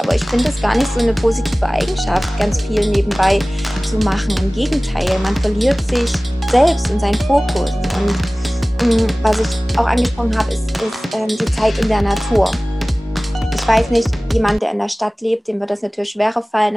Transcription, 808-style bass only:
0.11 G#1
0.46 G#1
1.17 G#1
2.24 G#1
2.95 G#1
3.30 G#1
4.01 G#1
5.07 A#1
5.79 B1
6.14 B1
6.85 B1
7.91 B1
8.63 B1
8.98 B1
9.70 B1
10.44 A#1
11.47 G#1
12.53 G#1
12.89 G#1
14.13 F#1
14.31 G#1

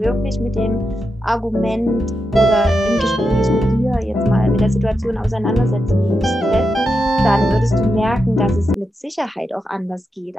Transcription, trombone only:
2.33 G3
2.65 G3
2.97 E3
3.18 C3
6.22 B3
6.42 G3
6.76 B3
6.86 C4

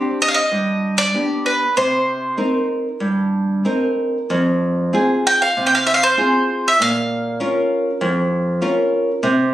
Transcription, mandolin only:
Already playing: C5
0.22 D#5
0.28 F5
0.34 D#5
0.98 D5
1.46 B4
1.77 C5
5.27 G5
5.42 F5
5.66 G5
5.75 F5
5.87 E5
5.94 F5
6.03 C5
6.68 E5
6.82 F5

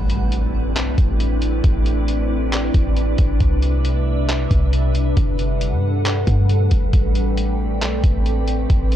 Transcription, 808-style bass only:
Already playing: A1
0.76 B1
0.98 A1
1.64 A1
2.74 A1
3.19 A1
3.41 C2
4.51 C2
5.17 G1
5.72 G2
6.27 G2
6.72 G1
6.93 A1
7.82 B1
8.04 A1
8.70 A1

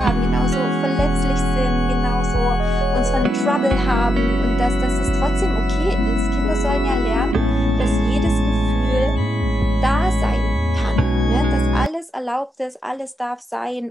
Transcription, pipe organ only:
Already playing: G#4 C#6
0.08 F#5
3.25 F#4 E5 B5
7.34 G#3 C#5 A5
9.17 B5
10.98 D#4 G#5

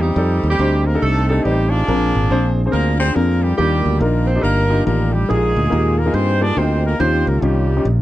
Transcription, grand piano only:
0.16 D#4 G4 A4 D5
0.59 D4 D#4 G4 C5
0.94 D4 D#4 G4 A4
1.30 D4 D#4 G4 A4
1.45 D#4 G4 B4 D5
1.51 C5
1.88 A#2 C4 D4 G#4 A#4
2.30 C4 D4 G#4 C5
2.65 C4 D4 G#4 C5
3.00 C4 D4 G#4 C5
3.15 C4 D4 G#4 A#4
3.57 D#3 A#3 D4 F4 G4
4.01 D4 D#4 F4 A#4
4.35 D4 D#4 F4 G4
4.69 D4 D#4 F4 G4
4.86 D#3 D4 F4 G4
5.29 A#2 A#3 D#4 F4 G4
5.35 G#4
5.70 A#3 D#4 F4 G4
6.06 A#3 D#4 F4 G#4
6.41 A#3 D#4 F4 G#4
6.57 A#3 D4 F4 G5
6.62 D#4
6.99 D#3 C#4 D#4 F4 G4
7.42 C#4 D#4 F4 G4
7.76 C#4 D#4 F4 G4
7.85 A#2

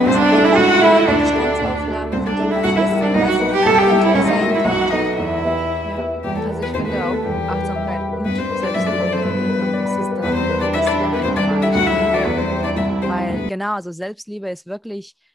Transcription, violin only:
0.08 C5
0.21 D5
0.46 E5
0.61 F#5
0.84 E5
1.08 D5
2.12 C5
2.26 D5
2.52 E5
2.64 F#5
2.75 E5
3.01 D5
3.14 D#5
3.27 F#5
3.50 G5
3.62 A5
3.74 G5
3.99 E5
4.13 C#5
4.26 D#5
4.50 E5
4.65 F#5
4.90 D#5
5.17 E5
6.24 G4
6.36 A4
6.62 B4
6.74 C5
6.87 B4
7.14 A4
7.26 G4
8.25 B4
8.38 C5
8.63 D5
8.74 E5
8.86 D5
9.12 C5
9.23 B4
10.23 B4
10.35 C5
10.61 D5
10.73 E5
10.86 D5
11.13 B4
11.23 C5
11.36 D5
11.62 E5
11.74 F#5
11.87 E5
12.14 D5
12.24 B4
12.38 C5
12.64 D5
12.77 E5
13.02 C5
13.31 B4

